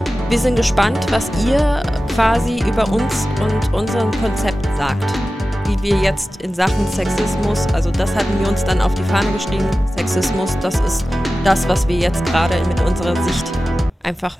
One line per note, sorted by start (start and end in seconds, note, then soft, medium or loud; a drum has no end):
0.00 2.56 E3 medium
0.00 2.56 F#3 medium
0.00 6.12 A3 medium
0.00 2.56 D4 medium
0.00 2.56 F#4 medium
0.06 0.29 F#1 medium
0.06 snare loud
0.06 closed hi-hat medium
0.19 0.39 F#3 medium
0.19 0.39 D4 medium
0.19 0.39 E4 medium
0.19 0.39 F#4 medium
0.19 0.39 A4 medium
0.19 closed hi-hat soft
0.31 0.55 F#1 medium
0.31 0.45 E3 medium
0.31 closed hi-hat medium
0.44 closed hi-hat soft
0.57 0.80 F#1 medium
0.57 0.77 F#3 medium
0.57 0.79 A3 medium
0.57 0.77 D4 medium
0.57 0.77 E4 medium
0.57 0.77 F#4 medium
0.57 0.77 A4 medium
0.57 kick loud
0.57 closed hi-hat medium
0.70 closed hi-hat soft
0.82 1.06 F#2 medium
0.82 0.96 E3 loud
0.82 closed hi-hat medium
0.95 1.43 F#3 medium
0.95 1.43 D4 medium
0.95 1.43 E4 medium
0.95 1.43 F#4 medium
0.95 1.43 A4 loud
0.95 closed hi-hat soft
1.08 1.20 F#1 loud
1.08 1.30 D4 medium
1.08 snare loud
1.08 closed hi-hat medium
1.33 1.57 F#1 medium
1.33 1.56 E3 medium
1.33 closed hi-hat medium
1.46 1.58 F#3 medium
1.46 1.58 D4 medium
1.46 1.58 E4 medium
1.46 1.58 F#4 medium
1.46 1.58 A4 medium
1.46 closed hi-hat soft
1.59 1.70 F#1 medium
1.59 kick loud
1.59 closed hi-hat medium
1.84 2.07 C#2 loud
1.84 1.98 E3 medium
1.84 2.04 F#3 medium
1.84 2.04 D4 medium
1.84 2.04 E4 medium
1.84 2.04 F#4 medium
1.84 2.04 A4 medium
1.84 kick loud
1.84 closed hi-hat medium
1.97 closed hi-hat soft
2.10 2.33 F#1 medium
2.10 2.32 A3 medium
2.10 snare loud
2.10 closed hi-hat medium
2.22 2.42 F#3 medium
2.22 2.42 D4 medium
2.22 2.42 E4 medium
2.22 2.42 F#4 medium
2.22 2.42 A4 medium
2.22 closed hi-hat soft
2.35 2.47 F#1 medium
2.35 2.49 E3 loud
2.35 closed hi-hat medium
2.48 closed hi-hat soft
2.60 2.84 G1 loud
2.60 2.80 G2 medium
2.60 6.13 D3 medium
2.60 6.13 G3 medium
2.60 6.13 B3 medium
2.60 2.80 B3 medium
2.60 2.80 D4 medium
2.60 2.83 D4 medium
2.60 6.13 G4 medium
2.60 2.80 G4 medium
2.60 2.80 A4 medium
2.60 kick loud
2.60 closed hi-hat medium
2.73 closed hi-hat soft
2.86 3.09 G1 medium
2.86 3.08 G3 medium
2.86 closed hi-hat medium
2.99 3.46 G2 loud
2.99 3.46 B3 medium
2.99 3.46 D4 medium
2.99 3.46 G4 medium
2.99 3.46 A4 loud
2.99 closed hi-hat soft
3.11 3.35 G1 medium
3.11 snare loud
3.11 closed hi-hat medium
3.37 3.60 G1 medium
3.37 3.50 G3 medium
3.37 closed hi-hat medium
3.49 3.62 G2 medium
3.49 3.62 B3 medium
3.49 3.62 D4 medium
3.49 3.62 G4 medium
3.49 3.62 A4 medium
3.49 closed hi-hat soft
3.62 3.85 G1 loud
3.62 3.85 B3 medium
3.62 kick loud
3.62 closed hi-hat medium
3.87 4.08 G2 medium
3.87 4.11 G2 loud
3.87 4.01 G3 loud
3.87 4.08 B3 medium
3.87 4.08 D4 medium
3.87 4.08 G4 medium
3.87 4.08 A4 medium
3.87 closed hi-hat medium
4.00 closed hi-hat soft
4.13 4.36 G1 medium
4.13 4.35 D4 medium
4.13 snare loud
4.13 closed hi-hat medium
4.25 4.46 G2 medium
4.25 4.46 B3 medium
4.25 4.46 D4 medium
4.25 4.46 G4 medium
4.25 4.46 A4 medium
4.25 closed hi-hat soft
4.38 4.62 G1 medium
4.38 4.61 G3 medium
4.38 closed hi-hat medium
4.51 closed hi-hat medium
4.64 4.87 G1 loud
4.64 4.84 G2 medium
4.64 4.84 B3 medium
4.64 4.84 D4 medium
4.64 4.84 G4 medium
4.64 4.84 A4 medium
4.64 kick loud
4.64 closed hi-hat medium
4.76 closed hi-hat soft
4.89 5.12 G2 medium
4.89 5.03 G3 medium
4.89 closed hi-hat medium
5.02 5.50 G2 medium
5.02 5.50 B3 medium
5.02 5.50 D4 medium
5.02 5.50 G4 medium
5.02 5.50 A4 loud
5.02 closed hi-hat medium
5.14 5.26 G1 loud
5.14 5.37 B3 medium
5.14 snare loud
5.14 closed hi-hat medium
5.27 closed hi-hat soft
5.40 5.63 G1 medium
5.40 5.53 G3 medium
5.40 kick medium
5.40 closed hi-hat medium
5.52 5.65 G2 medium
5.52 5.65 B3 medium
5.52 5.65 D4 medium
5.52 5.65 G4 medium
5.52 5.65 A4 medium
5.52 closed hi-hat medium
5.65 5.77 G1 medium
5.65 5.88 D4 medium
5.65 kick loud
5.65 closed hi-hat medium
5.78 closed hi-hat soft
5.91 6.14 D2 loud
5.91 6.11 G2 medium
5.91 6.13 G3 medium
5.91 6.11 B3 medium
5.91 6.11 D4 medium
5.91 6.11 G4 medium
5.91 6.11 A4 medium
5.91 kick loud
5.91 closed hi-hat medium
6.03 closed hi-hat soft
6.67 6.90 F#1 loud
6.67 10.70 F#3 medium
6.67 10.70 A3 medium
6.67 6.87 A3 medium
6.67 10.70 C#4 medium
6.67 6.87 C#4 medium
6.67 6.87 F#4 medium
6.67 6.87 A4 medium
6.67 kick loud
6.67 closed hi-hat medium
6.67 crash loud
6.80 closed hi-hat soft
6.92 7.16 F#1 medium
6.92 closed hi-hat medium
7.05 7.53 A3 loud
7.05 7.53 C#4 medium
7.05 7.53 F#4 medium
7.05 7.53 A4 loud
7.05 closed hi-hat medium
7.18 7.41 F#1 medium
7.18 snare loud
7.18 closed hi-hat medium
7.43 7.67 F#1 loud
7.43 closed hi-hat medium
7.56 7.69 A3 medium
7.56 7.69 C#4 medium
7.56 7.69 F#4 medium
7.56 7.69 A4 medium
7.56 closed hi-hat medium
7.69 7.92 F#1 loud
7.69 kick loud
7.69 closed hi-hat medium
7.94 8.17 F#2 loud
7.94 kick medium
7.94 closed hi-hat medium
8.07 8.17 A3 medium
8.07 8.17 C#4 medium
8.07 8.17 F#4 medium
8.07 8.17 C#5 medium
8.07 closed hi-hat medium
8.20 8.43 F#1 medium
8.20 8.42 A3 medium
8.20 8.42 C#4 medium
8.20 8.42 F#4 medium
8.20 8.42 A4 loud
8.20 snare loud
8.20 closed hi-hat medium
8.32 closed hi-hat soft
8.45 8.68 F#1 medium
8.45 8.68 A3 medium
8.45 8.68 C#4 medium
8.45 8.68 F#4 medium
8.45 8.68 C#5 medium
8.45 closed hi-hat medium
8.58 closed hi-hat medium
8.71 8.94 F#1 medium
8.71 8.91 A3 medium
8.71 8.91 C#4 medium
8.71 8.91 F#4 medium
8.71 8.91 A4 medium
8.71 kick loud
8.71 closed hi-hat medium
8.83 closed hi-hat soft
8.96 9.19 F#2 medium
8.96 closed hi-hat medium
9.09 9.57 A3 loud
9.09 9.57 C#4 medium
9.09 9.57 F#4 medium
9.09 9.57 A4 loud
9.09 closed hi-hat medium
9.22 9.33 F#1 loud
9.22 snare loud
9.22 closed hi-hat medium
9.47 9.70 F#1 medium
9.47 closed hi-hat medium
9.60 9.72 A3 medium
9.60 9.72 C#4 medium
9.60 9.72 F#4 medium
9.60 9.72 A4 medium
9.60 closed hi-hat medium
9.72 9.84 F#1 medium
9.72 kick loud
9.72 closed hi-hat medium
9.98 10.21 F#2 medium
9.98 snare medium
9.98 closed hi-hat medium
10.10 10.20 A3 medium
10.10 10.20 C#4 medium
10.10 10.20 F#4 medium
10.10 10.20 C#5 medium
10.10 closed hi-hat medium
10.23 10.35 F#1 medium
10.23 10.45 A3 medium
10.23 10.45 C#4 medium
10.23 10.45 F#4 medium
10.23 10.46 A4 loud
10.23 snare loud
10.23 closed hi-hat medium
10.36 closed hi-hat soft
10.48 10.60 F#1 medium
10.48 10.71 A3 medium
10.48 10.71 C#4 medium
10.48 10.71 F#4 medium
10.48 10.71 C#5 medium
10.48 closed hi-hat medium
10.61 closed hi-hat medium
10.74 10.97 E1 loud
10.74 10.94 E3 medium
10.74 13.90 E3 medium
10.74 13.90 G3 medium
10.74 10.94 B3 medium
10.74 13.90 B3 medium
10.74 10.94 E4 medium
10.74 10.94 G4 medium
10.74 10.94 B4 loud
10.74 kick loud
10.74 closed hi-hat medium
10.87 closed hi-hat soft
11.00 11.23 E1 medium
11.00 closed hi-hat medium
11.12 11.60 E3 loud
11.12 11.60 B3 medium
11.12 11.60 E4 medium
11.12 11.60 G4 medium
11.12 11.60 B4 loud
11.12 closed hi-hat medium
11.25 11.48 E1 medium
11.25 snare loud
11.25 closed hi-hat medium
11.50 11.74 E1 loud
11.50 closed hi-hat medium
11.63 11.75 E3 medium
11.63 11.75 B3 medium
11.63 11.75 E4 medium
11.63 11.75 G4 medium
11.63 11.75 B4 loud
11.63 closed hi-hat medium
11.76 11.99 E1 loud
11.76 kick loud
11.76 closed hi-hat medium
12.01 12.24 E2 loud
12.01 kick medium
12.01 closed hi-hat medium
12.14 12.23 E3 medium
12.14 12.23 B3 medium
12.14 12.23 E4 medium
12.14 12.23 G4 medium
12.14 12.23 D5 medium
12.14 closed hi-hat medium
12.26 12.50 E1 medium
12.26 12.49 E3 loud
12.26 12.49 B3 medium
12.26 12.49 E4 medium
12.26 12.49 G4 medium
12.26 12.49 B4 loud
12.26 snare loud
12.26 closed hi-hat medium
12.39 closed hi-hat soft
12.52 12.75 E1 medium
12.52 12.74 E3 medium
12.52 12.74 B3 medium
12.52 12.74 E4 medium
12.52 12.74 G4 medium
12.52 12.74 D5 medium
12.52 closed hi-hat medium
12.64 closed hi-hat medium
12.77 13.00 E1 loud
12.77 12.97 E3 medium
12.77 12.97 B3 medium
12.77 12.97 E4 medium
12.77 12.97 G4 medium
12.77 12.97 B4 medium
12.77 kick loud
12.77 closed hi-hat medium
12.90 closed hi-hat soft
13.03 13.26 E2 medium
13.03 closed hi-hat medium
13.15 13.63 E3 loud
13.15 13.63 B3 medium
13.15 13.63 E4 medium
13.15 13.63 G4 medium
13.15 13.63 B4 loud
13.15 closed hi-hat medium
13.28 13.40 E1 loud
13.28 snare loud
13.28 closed hi-hat medium
13.54 13.77 E1 medium
13.54 closed hi-hat medium
13.66 13.79 E3 medium
13.66 13.79 B3 medium
13.66 13.79 E4 medium
13.66 13.79 G4 medium
13.66 13.79 B4 medium
13.66 closed hi-hat medium
13.79 13.90 E2 medium
13.79 kick loud
13.79 closed hi-hat medium